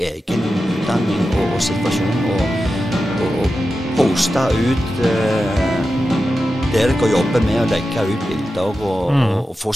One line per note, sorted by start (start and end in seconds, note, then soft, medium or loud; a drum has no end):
0.28 snare medium
0.41 snare medium
0.55 snare medium
0.68 snare medium
0.81 snare medium
0.94 snare medium
1.07 snare medium
1.20 snare loud
1.32 1.43 A#1 loud
1.32 2.37 A#2 medium
1.32 2.65 A#2 medium
1.32 2.39 F3 medium
1.32 2.38 A#3 loud
1.32 1.61 F4 loud
1.32 kick loud
1.32 ride medium
1.45 1.56 F1 medium
1.59 2.41 D4 loud
1.59 2.12 D4 medium
1.59 ride medium
1.72 1.93 G1 medium
1.85 3.18 A#3 medium
1.85 snare loud
1.85 ride medium
1.98 2.51 F1 medium
2.12 2.65 D4 medium
2.12 ride medium
2.38 3.42 A#2 medium
2.38 3.43 F3 medium
2.38 3.43 A#3 medium
2.38 2.68 E4 loud
2.38 3.17 F4 medium
2.38 kick medium
2.38 ride loud
2.65 2.75 G2 medium
2.65 3.45 D4 medium
2.65 3.44 D4 medium
2.65 kick medium
2.65 ride medium
2.91 3.46 C2 medium
2.91 3.45 A#4 medium
2.91 snare loud
2.91 ride loud
3.17 3.44 F4 medium
3.17 ride medium
3.43 3.55 F1 medium
3.43 4.48 F2 medium
3.43 4.77 F2 medium
3.43 4.49 C3 medium
3.43 4.49 F3 medium
3.43 3.69 C4 medium
3.43 kick loud
3.43 ride medium
3.57 3.68 F1 medium
3.71 4.23 A3 medium
3.71 4.26 C4 medium
3.71 ride medium
3.85 4.06 D2 medium
3.97 5.30 F3 medium
3.97 snare loud
3.97 ride medium
4.10 4.31 F2 medium
4.24 4.77 A3 medium
4.24 4.51 D4 medium
4.24 ride medium
4.49 5.54 F2 medium
4.49 5.54 C3 medium
4.49 5.55 F3 medium
4.49 5.30 C4 medium
4.49 5.27 C4 medium
4.49 kick medium
4.49 ride medium
4.77 5.57 A3 medium
4.77 kick medium
4.77 ride medium
5.02 5.24 F2 medium
5.02 5.57 F4 medium
5.02 snare loud
5.02 ride medium
5.30 5.57 C4 medium
5.30 ride medium
5.43 5.54 C#2 medium
5.55 5.67 C2 loud
5.55 6.60 C3 medium
5.55 6.89 C3 medium
5.55 6.61 G3 medium
5.55 6.61 C4 medium
5.55 5.81 E4 loud
5.55 kick loud
5.55 ride medium
5.69 5.80 G1 medium
5.83 6.64 C4 loud
5.83 6.36 E4 medium
5.83 ride medium
5.97 6.18 A1 medium
6.09 7.42 C4 medium
6.09 snare loud
6.09 ride medium
6.22 6.75 G1 medium
6.36 6.88 E4 medium
6.36 ride medium
6.61 7.40 C3 medium
6.61 7.40 G3 medium
6.61 7.41 C4 medium
6.61 7.44 D4 loud
6.61 7.42 G4 medium
6.61 kick medium
6.61 ride medium
6.89 7.00 A1 medium
6.89 7.95 E4 medium
6.89 kick medium
6.89 ride medium
7.15 7.36 A1 medium
7.15 7.42 C5 medium
7.15 snare loud
7.15 ride loud
7.41 7.74 A1 loud
7.41 8.46 A2 medium
7.41 7.68 A2 medium
7.41 8.46 E3 medium
7.41 8.46 A3 loud
7.41 9.27 C#4 loud
7.41 kick loud
7.41 ride medium
7.68 9.01 A2 medium
7.68 ride loud
7.81 7.92 A1 medium
7.94 8.47 C#4 medium
7.94 ride medium
8.08 8.29 F#2 medium
8.20 9.53 A3 medium
8.20 snare loud
8.20 ride medium
8.35 8.56 A2 medium
8.47 9.52 A2 medium
8.47 9.52 E3 medium
8.47 9.51 A3 medium
8.47 9.00 C#4 medium
8.47 ride medium
8.74 9.53 E4 medium
8.74 kick loud
8.74 ride loud
9.00 9.74 C#4 medium
9.00 kick medium
9.00 ride medium
9.26 9.48 A2 medium
9.26 9.74 A4 medium
9.26 high tom medium
9.42 snare medium
9.54 9.74 E4 medium
9.54 mid tom medium
9.66 9.74 A1 medium
9.66 snare medium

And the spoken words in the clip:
egen utdanning og, og situasjon. Og, og, og poste ut eh, det dere jobber med, å legge ut bilder og, og, og få